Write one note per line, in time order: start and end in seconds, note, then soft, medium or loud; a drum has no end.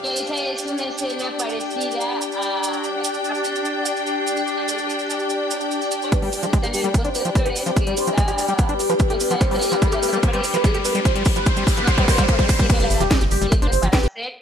0.00 6.13 D4 medium
0.00 12.70 D4 medium
0.00 12.70 G4 medium
0.00 12.70 D5 medium
0.00 0.69 F5 medium
0.00 12.70 G5 medium
0.06 cabasa soft
0.16 cabasa medium
0.27 cabasa soft
0.37 cabasa medium
0.58 cabasa medium
0.68 cabasa soft
0.78 cabasa medium
0.98 cabasa medium
1.09 cabasa soft
1.19 cabasa medium
1.39 cabasa loud
1.49 cabasa soft
1.60 cabasa medium
1.70 cabasa soft
1.81 cabasa medium
1.91 cabasa soft
2.01 cabasa medium
2.21 cabasa medium
2.32 cabasa soft
2.42 cabasa medium
2.63 cabasa medium
2.73 cabasa soft
2.84 cabasa medium
3.04 cabasa loud
3.14 cabasa soft
3.24 cabasa medium
3.35 cabasa soft
3.44 cabasa medium
3.56 cabasa soft
3.65 cabasa medium
3.85 cabasa loud
3.96 cabasa soft
4.07 cabasa medium
4.27 cabasa medium
4.37 cabasa soft
4.47 cabasa soft
4.68 cabasa medium
4.78 cabasa soft
4.90 cabasa medium
4.99 cabasa soft
5.10 cabasa medium
5.19 cabasa soft
5.30 cabasa medium
5.51 cabasa medium
5.61 cabasa soft
5.71 cabasa medium
5.82 cabasa soft
5.91 cabasa medium
6.02 cabasa soft
6.12 12.70 G3 medium
6.12 12.70 G4 medium
6.12 6.29 B4 medium
6.12 kick loud
6.12 closed hi-hat medium
6.12 riser medium
6.12 cabasa soft
6.22 6.29 G1 medium
6.22 6.30 G3 medium
6.22 open hi-hat medium
6.32 6.39 G1 loud
6.32 open hi-hat loud
6.32 cabasa medium
6.43 6.49 F1 medium
6.43 6.46 F3 medium
6.43 6.60 G4 medium
6.43 closed hi-hat medium
6.43 cabasa soft
6.53 6.58 G#3 medium
6.53 kick loud
6.53 closed hi-hat medium
6.53 cabasa medium
6.63 6.70 G1 medium
6.63 6.66 G4 medium
6.63 closed hi-hat soft
6.63 cabasa soft
6.74 6.80 G1 loud
6.74 6.91 G4 loud
6.74 open hi-hat loud
6.74 cabasa loud
6.84 6.90 G1 medium
6.84 6.89 G3 medium
6.84 closed hi-hat medium
6.84 cabasa soft
6.94 kick loud
6.94 closed hi-hat medium
6.94 cabasa medium
7.05 7.11 G1 medium
7.05 7.10 D4 medium
7.05 7.21 C5 medium
7.05 closed hi-hat medium
7.15 7.21 G1 medium
7.15 open hi-hat loud
7.15 cabasa medium
7.25 7.31 G1 medium
7.25 7.30 F3 medium
7.25 closed hi-hat medium
7.25 cabasa soft
7.35 7.52 B4 loud
7.35 kick loud
7.35 closed hi-hat medium
7.35 cabasa medium
7.46 7.52 G#1 medium
7.46 7.49 G4 medium
7.46 closed hi-hat medium
7.56 7.62 G#1 medium
7.56 open hi-hat loud
7.56 cabasa medium
7.66 7.73 G#1 medium
7.66 7.71 F3 medium
7.66 7.83 C5 medium
7.66 closed hi-hat medium
7.66 cabasa soft
7.76 kick loud
7.76 closed hi-hat medium
7.76 cabasa medium
7.87 7.93 F1 medium
7.87 7.94 G3 medium
7.87 closed hi-hat medium
7.97 8.03 F1 loud
7.97 8.14 C5 loud
7.97 open hi-hat loud
7.97 cabasa loud
8.07 8.14 F1 medium
8.07 8.10 F3 medium
8.07 closed hi-hat medium
8.07 cabasa soft
8.18 8.23 G#3 medium
8.18 kick loud
8.18 closed hi-hat medium
8.18 cabasa medium
8.28 8.34 G1 medium
8.28 8.31 G4 medium
8.28 8.45 D5 loud
8.28 closed hi-hat medium
8.28 cabasa soft
8.38 8.44 G1 loud
8.38 open hi-hat loud
8.38 cabasa medium
8.48 8.55 G1 medium
8.48 8.53 G3 medium
8.48 closed hi-hat medium
8.48 cabasa soft
8.58 8.76 B4 loud
8.58 kick loud
8.58 closed hi-hat medium
8.58 cabasa soft
8.69 8.75 B1 medium
8.69 8.74 D4 medium
8.69 closed hi-hat medium
8.79 8.86 B1 loud
8.79 open hi-hat loud
8.79 cabasa medium
8.89 8.96 B1 medium
8.89 8.94 F3 medium
8.89 9.06 B4 loud
8.89 closed hi-hat medium
8.89 cabasa soft
8.99 kick loud
8.99 closed hi-hat medium
8.99 cabasa medium
9.10 9.16 G1 medium
9.10 9.13 G4 medium
9.10 closed hi-hat medium
9.20 9.27 G1 loud
9.20 9.32 B4 medium
9.20 open hi-hat loud
9.20 cabasa loud
9.31 9.37 G1 medium
9.31 9.36 F3 medium
9.31 closed hi-hat medium
9.31 cabasa soft
9.41 9.58 C5 medium
9.41 kick loud
9.41 closed hi-hat medium
9.41 cabasa soft
9.51 9.57 G1 medium
9.51 9.59 G3 medium
9.51 open hi-hat medium
9.61 9.68 G1 loud
9.61 open hi-hat loud
9.61 cabasa medium
9.72 9.78 F1 medium
9.72 9.75 F3 medium
9.72 9.89 B4 medium
9.72 closed hi-hat medium
9.72 cabasa soft
9.82 9.87 G3 medium
9.82 kick loud
9.82 closed hi-hat medium
9.82 cabasa medium
9.92 9.99 G1 medium
9.92 9.95 G4 medium
9.92 closed hi-hat medium
9.92 cabasa soft
10.02 10.09 G1 loud
10.02 10.19 B4 medium
10.02 open hi-hat loud
10.02 cabasa loud
10.13 10.19 G1 loud
10.13 10.18 G3 medium
10.13 closed hi-hat soft
10.13 cabasa soft
10.23 10.40 C5 loud
10.23 kick loud
10.23 closed hi-hat medium
10.23 cabasa medium
10.33 10.40 G1 medium
10.33 10.41 G3 medium
10.33 closed hi-hat soft
10.44 10.50 G1 loud
10.44 open hi-hat loud
10.44 cabasa loud
10.54 10.60 G1 medium
10.54 10.57 F3 medium
10.54 10.71 B4 medium
10.54 closed hi-hat medium
10.54 cabasa soft
10.64 10.69 G3 medium
10.64 kick loud
10.64 closed hi-hat medium
10.64 cabasa medium
10.74 10.81 G#1 medium
10.74 10.77 G4 medium
10.74 closed hi-hat medium
10.85 10.91 G#1 loud
10.85 11.02 B4 medium
10.85 open hi-hat loud
10.85 cabasa loud
10.95 11.01 G#1 loud
10.95 11.00 G3 medium
10.95 closed hi-hat medium
10.95 cabasa soft
11.05 11.22 C5 medium
11.05 kick loud
11.05 closed hi-hat medium
11.05 noise sweep medium
11.05 cabasa medium
11.16 11.22 F1 medium
11.16 11.23 G3 medium
11.16 closed hi-hat medium
11.25 kick loud
11.25 open hi-hat loud
11.25 cabasa medium
11.36 11.42 F1 medium
11.36 11.39 F3 medium
11.36 11.45 B4 medium
11.36 closed hi-hat soft
11.36 cabasa soft
11.46 11.63 C5 loud
11.46 kick loud
11.46 closed hi-hat medium
11.46 cabasa medium
11.56 11.63 G1 medium
11.56 11.64 G3 medium
11.56 closed hi-hat soft
11.56 cabasa soft
11.67 11.73 G1 loud
11.67 kick loud
11.67 open hi-hat loud
11.67 cabasa medium
11.77 11.84 G1 medium
11.77 11.80 F3 medium
11.77 11.86 B4 medium
11.77 closed hi-hat soft
11.77 cabasa soft
11.87 12.04 C5 loud
11.87 kick loud
11.87 closed hi-hat medium
11.87 cabasa medium
11.98 12.04 B1 medium
11.98 12.05 G3 medium
11.98 kick loud
11.98 closed hi-hat soft
12.08 12.14 B1 loud
12.08 12.25 C5 loud
12.08 kick loud
12.08 open hi-hat loud
12.08 cabasa loud
12.18 12.25 B1 medium
12.18 12.26 G3 medium
12.18 kick medium
12.18 closed hi-hat medium
12.18 cabasa soft
12.28 12.45 C5 loud
12.28 kick loud
12.28 closed hi-hat medium
12.28 cabasa medium
12.39 12.45 G1 medium
12.39 12.46 G3 medium
12.39 kick medium
12.39 closed hi-hat medium
12.49 12.55 G1 loud
12.49 12.66 C5 loud
12.49 kick loud
12.49 open hi-hat loud
12.49 cabasa loud
12.59 12.67 G3 medium
12.59 kick medium
12.59 closed hi-hat medium
12.59 cabasa soft
12.69 14.08 C4 medium
12.69 12.87 B4 loud
12.69 14.08 C5 medium
12.69 kick loud
12.69 closed hi-hat medium
12.69 crash loud
12.69 impact medium
12.69 cabasa medium
12.80 12.86 G1 medium
12.80 12.87 G3 medium
12.80 closed hi-hat medium
12.80 cabasa soft
12.90 12.97 G1 loud
12.90 open hi-hat loud
12.90 cabasa medium
13.00 13.07 F1 medium
13.00 13.03 F3 medium
13.00 13.17 G4 loud
13.00 closed hi-hat medium
13.00 cabasa soft
13.11 13.16 G#3 medium
13.11 kick loud
13.11 snare loud
13.11 closed hi-hat medium
13.11 cabasa medium
13.21 13.27 G1 medium
13.21 13.24 G4 medium
13.21 closed hi-hat medium
13.21 cabasa soft
13.31 13.38 G1 loud
13.31 13.48 G4 loud
13.31 open hi-hat loud
13.31 cabasa medium
13.42 13.48 G1 medium
13.42 13.46 G3 medium
13.42 closed hi-hat medium
13.42 cabasa soft
13.52 kick loud
13.52 closed hi-hat medium
13.52 cabasa medium
13.62 13.68 G1 medium
13.62 13.67 D4 medium
13.62 13.79 C5 medium
13.62 closed hi-hat medium
13.62 cabasa soft
13.72 13.79 G1 loud
13.72 open hi-hat loud
13.72 cabasa medium
13.82 13.89 G1 medium
13.82 13.88 F3 medium
13.82 closed hi-hat medium
13.82 cabasa soft
13.93 14.08 B4 loud
13.93 kick loud
13.93 snare loud
13.93 closed hi-hat medium
13.93 cabasa medium
14.03 14.08 G#1 medium
14.03 14.06 G4 medium
14.03 closed hi-hat medium
14.03 cabasa soft